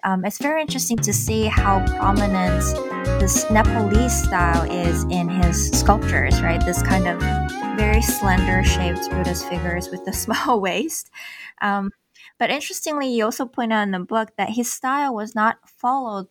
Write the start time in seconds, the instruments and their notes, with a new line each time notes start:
0.40 snare
0.68 high tom
0.98 mid tom
1.12 mid tom
1.27 floor tom
1.42 floor tom
1.57 fingered electric bass G#1, clean electric guitar F#3 C#4 D#4 G#4, tine electric piano C#4 D#4 F#4 A#4, analog synth lead F#5, kick, closed hi-hat, tambourine
1.87 kick, closed hi-hat, tambourine
2.01 fingered electric bass G#1, clean electric guitar F#3 C#4 D#4 G#4, tine electric piano C#4 D#4 F#4 A#4, closed hi-hat
2.16 analog synth lead D#5, muted clean electric guitar stroke, snare, closed hi-hat, tambourine
2.31 clean electric guitar F#3 C#4 D#4 G#4, snare, closed hi-hat
2.46 fingered electric bass C2, clean electric guitar F#3 C#4 D#4 G#4, open hi-hat, tambourine
2.61 muted clean electric guitar stroke, closed hi-hat
2.75 analog synth lead C5, muted clean electric guitar stroke, closed hi-hat, tambourine
2.90 clean electric guitar F#3 C#4 D#4 G#4, closed hi-hat
3.04 fingered electric bass A#1, clean electric guitar F#3 C#4 D#4 G#4, analog synth lead C#5, closed hi-hat, tambourine
3.20 muted clean electric guitar stroke, kick, closed hi-hat
3.35 analog synth lead D#5, muted clean electric guitar stroke, snare, closed hi-hat, tambourine
3.49 fingered electric bass G#1, clean electric guitar F#3 C#4 D#4 G#4, closed hi-hat
3.64 fingered electric bass G#2, clean electric guitar F#3 C#4 D#4 G#4, tine electric piano C#4 D#4 F#4 A#4, analog synth lead F5, kick, snare, open hi-hat
3.79 muted clean electric guitar stroke, closed hi-hat
3.93 fingered electric bass C#2, clean electric guitar G#3 C4 F4 G#4, tine electric piano C4 D#4 F4 G#4, kick, closed hi-hat, tambourine
4.08 muted clean electric guitar stroke
4.23 muted clean electric guitar stroke, kick, closed hi-hat, tambourine
4.38 fingered electric bass C#2, clean electric guitar G#3 C4 F4 A#4, tine electric piano C4 D#4 F4 G#4, closed hi-hat
4.53 snare, closed hi-hat, tambourine
4.67 tine electric piano C4 D#4 F4 G#4, muted clean electric guitar stroke, snare
4.83 fingered electric bass D#2, clean electric guitar G#3 C4 F4 G#4, open hi-hat, tambourine
4.97 muted clean electric guitar stroke, closed hi-hat
5.12 muted clean electric guitar stroke, closed hi-hat, tambourine
5.27 clean electric guitar G#3 C4 F4 G#4
5.42 fingered electric bass C#2, clean electric guitar G#3 C4 F4 G#4, kick, closed hi-hat, tambourine
5.56 muted clean electric guitar stroke, closed hi-hat
5.73 fingered electric bass B1, tine electric piano C#4 D#4 F#4 A4, muted clean electric guitar stroke, snare, closed hi-hat, tambourine
5.87 clean electric guitar F#3 C#4 D#4 A4, kick
6.02 fingered electric bass F1, clean electric guitar F#3 C#4 D#4 A4, open hi-hat, tambourine
6.17 muted clean electric guitar stroke, closed hi-hat
6.31 fingered electric bass A#1, clean electric guitar G#3 C4 D4 A#4, tine electric piano C4 D4 F4 G#4, analog synth lead F5, kick, closed hi-hat, tambourine
6.60 muted clean electric guitar stroke, kick, closed hi-hat, tambourine
6.74 fingered electric bass A#1, clean electric guitar G#3 C4 D4 A#4, tine electric piano C4 D4 F4 G#4, closed hi-hat
6.89 analog synth lead D5, muted clean electric guitar stroke, snare, closed hi-hat, tambourine
7.04 clean electric guitar G#3 C4 D4 A#4, snare
7.18 fingered electric bass D2, clean electric guitar G#3 C4 D4 A#4, analog synth lead F#5, open hi-hat, tambourine
7.33 muted clean electric guitar stroke, closed hi-hat
7.48 analog synth lead G#5, muted clean electric guitar stroke, closed hi-hat, tambourine
7.61 clean electric guitar G#3 C4 D4 A#4, closed hi-hat
7.77 fingered electric bass C2, clean electric guitar G#3 C4 D4 A#4, closed hi-hat, tambourine
7.93 muted clean electric guitar stroke, kick, closed hi-hat
8.07 muted clean electric guitar stroke, snare, closed hi-hat, tambourine
8.21 fingered electric bass A#1, clean electric guitar G#3 C4 D4 A#4
8.35 fingered electric bass G#1, clean electric guitar G#3 C4 D4 A#4, tine electric piano C4 D4 F4 A#4, kick, snare, open hi-hat
8.51 fingered electric bass A#1, muted clean electric guitar stroke, closed hi-hat
8.66 fingered electric bass D#2, clean electric guitar F#3 C#4 F4 A#4, tine electric piano C#4 F4 F#4 A#4, kick, closed hi-hat, tambourine
8.80 muted clean electric guitar stroke, closed hi-hat
8.94 muted clean electric guitar stroke, closed hi-hat, tambourine
9.10 fingered electric bass D#2, clean electric guitar F#3 C#4 F4 C5, tine electric piano C#4 F4 F#4 A#4, closed hi-hat
9.24 snare, closed hi-hat, tambourine
9.40 tine electric piano C#4 F4 F#4 C#5, muted clean electric guitar stroke, snare, closed hi-hat
9.54 fingered electric bass D#2, clean electric guitar F#3 C#4 F4 A#4, open hi-hat, tambourine
9.69 muted clean electric guitar stroke, closed hi-hat
9.83 muted clean electric guitar stroke, closed hi-hat, tambourine
9.97 muted clean electric guitar stroke, closed hi-hat
10.13 fingered electric bass F2, clean electric guitar F#3 C#4 F4 A#4, tine electric piano F#5, kick, closed hi-hat, tambourine
10.28 muted clean electric guitar stroke, closed hi-hat
10.43 fingered electric bass A1, tine electric piano C#4 E4 G4 B4 G5, muted clean electric guitar stroke, snare, tambourine
10.58 clean electric guitar G3 B3 C#4 A4, high tom
10.72 fingered electric bass E1, clean electric guitar G3 B3 C#4 A4, tine electric piano A5, mid tom, tambourine
10.87 muted clean electric guitar stroke, floor tom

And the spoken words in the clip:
Um, it's very interesting to see how prominent this Nepalese style is in his sculptures, right? This kind of very slender shaped Buddhist figures with a small waist. Um, but interestingly, you also point out in the book that his style was not followed